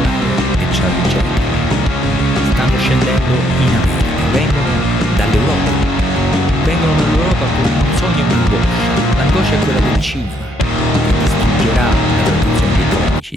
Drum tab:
CC |--------|--------|--------|--------|
HH |oooooooo|oooooooo|oooooooo|oooooooo|
SD |--o---o-|--o---o-|--o---o-|--o---o-|
BD |o--o---o|o--o---o|o--o---o|o--o---o|

CC |xxxxxxxx|xxxxxxxx|xxxxxxxx|xxxxx---|
HH |--------|--------|--------|--------|
SD |--o---o-|--o---o-|--o---o-|--o-----|
BD |o--oo--o|o--oo--o|o--oo--o|o--oo---|

CC |xxxxxxxx|xxxxxxxx|
HH |--------|--------|
SD |--o---o-|--o---o-|
BD |o--ooo-o|o--ooo-o|